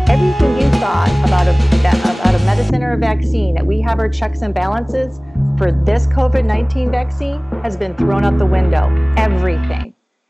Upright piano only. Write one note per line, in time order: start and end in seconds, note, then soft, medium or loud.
0.40 0.62 E3 medium
0.40 0.62 G#3 medium
0.40 0.62 B3 medium
0.40 0.63 G#4 medium
2.69 7.94 C#3 medium
2.69 7.95 E3 medium
2.69 7.96 B3 medium
2.74 7.97 D#4 medium
7.98 9.85 B2 medium
7.98 9.85 E3 medium
7.98 9.85 G#3 medium
8.03 9.85 E4 medium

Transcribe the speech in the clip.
everything you thought about a about a medicine or a vaccine that we have our checks and balances for this COVID 19 vaccine has been thrown out the window. Everything.